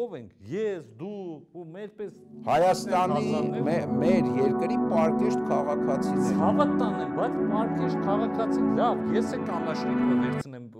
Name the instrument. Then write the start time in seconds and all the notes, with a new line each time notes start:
ambient pad
1.83 G2 D3 A3 B3 F#4
5.03 E2 E3 G3 D4
6.63 F#2 E3 A3 C#4
8.23 G2 D3 A3 B3